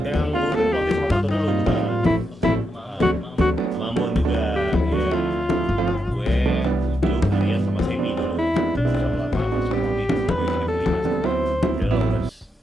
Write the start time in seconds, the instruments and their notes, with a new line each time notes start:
Already playing: upright bass C2, grand piano G#3 C4 D4 F4
0.14 upright bass D#2, high bongo, low bongo, high conga
0.33 grand piano G#3 C4 D4 F4, alto saxophone F4, high bongo
0.52 grand piano G3 A#3 C4 F4, alto saxophone A4, high bongo, high conga
0.71 alto saxophone G4, high bongo, high conga
0.90 high bongo, high conga
1.10 upright bass G2, alto saxophone F4, high conga
1.29 alto saxophone D#4, high bongo, high conga
1.47 grand piano G3 A#3 C4 F4, high bongo, high conga
1.66 upright bass A2, grand piano G3 A#3 C4 F4, high bongo, low bongo, high conga
1.76 grand piano G3 A#3 C4 F4
1.86 grand piano G3 A#3 C4 F4, alto saxophone F4, high bongo
2.04 upright bass A1, grand piano A3 C4 E4, alto saxophone E4, low bongo, high conga
2.43 upright bass A1, grand piano A3 C4 E4, alto saxophone E4, low bongo, high conga
3.00 upright bass D2, grand piano A3 C4 D4, alto saxophone F#4, low bongo, high conga
3.38 upright bass D2, grand piano A3 C4 D4, alto saxophone F#4, low bongo, high conga
3.57 grand piano F#3 A3 B3 D4, high bongo, high conga
3.77 high bongo, high conga
3.96 grand piano F#3 A3 B3 D4, high bongo, high conga
4.16 upright bass D2, high conga
4.25 grand piano F#3 A3 B3 D4
4.34 high bongo, high conga
4.54 alto saxophone G4, high bongo, high conga
4.73 upright bass D2, alto saxophone E4, high bongo, low bongo, high conga
4.92 grand piano F#3 A3 B3 D4, alto saxophone F#4, high bongo, high conga
5.11 grand piano F3 A3 C4 E4, alto saxophone F4, high bongo, high conga
5.31 high bongo, high conga
5.49 grand piano F3 A3 C4 E4, high bongo, high conga
5.69 upright bass G1, high conga
5.78 grand piano F3 A3 C4 F4
5.88 high bongo, high conga
6.07 upright bass B1, high conga
6.26 upright bass C2, high bongo, low bongo, high conga
6.45 grand piano F3 A3 B3 D4, high bongo
6.64 grand piano E3 G3 B3 D4, high bongo, high conga
6.84 high bongo, high conga
7.03 grand piano E3 G3 B3 E4, high bongo, high conga
7.22 upright bass G2, high conga
7.32 grand piano E3 G3 B3 D4
7.41 high bongo, high conga
7.60 high bongo, high conga
7.79 upright bass E2, alto saxophone C4, high bongo, low bongo, high conga
7.99 grand piano E3 G3 B3 D4, high bongo
8.17 grand piano G#3 B3 C4 D4, high bongo, high conga
8.37 alto saxophone E4, high bongo, high conga
8.56 grand piano G#3 B3 C4 D4, high bongo, high conga
8.75 upright bass B1, alto saxophone D4, high conga
8.85 grand piano G#3 B3 C4 E4
8.95 high bongo, high conga
9.13 upright bass B1, high conga
9.32 upright bass A1, alto saxophone F#4, high bongo, low bongo, high conga
9.52 grand piano G#3 B3 C4 D4, high bongo
9.71 grand piano G3 B3 C4 D4, alto saxophone G4, high bongo, high conga
9.90 high bongo, high conga
10.09 grand piano G3 B3 C4 D4, high bongo, high conga
10.28 upright bass E2, alto saxophone B4, high conga
10.38 grand piano G3 B3 C4 D4
10.48 high bongo, high conga
10.67 alto saxophone A4, high bongo, high conga
10.86 upright bass D2, high bongo, low bongo, high conga
11.05 grand piano G3 B3 C4 D4, high bongo, high conga
11.24 grand piano F#3 B3 C4 E4, alto saxophone C5, high bongo, high conga
11.43 high bongo, high conga
11.62 grand piano F#3 B3 C4 E4, high bongo, high conga
11.82 upright bass A1, high conga
11.91 grand piano F#3 B3 C4 E4
12.01 high bongo, high conga
12.20 upright bass A1, high conga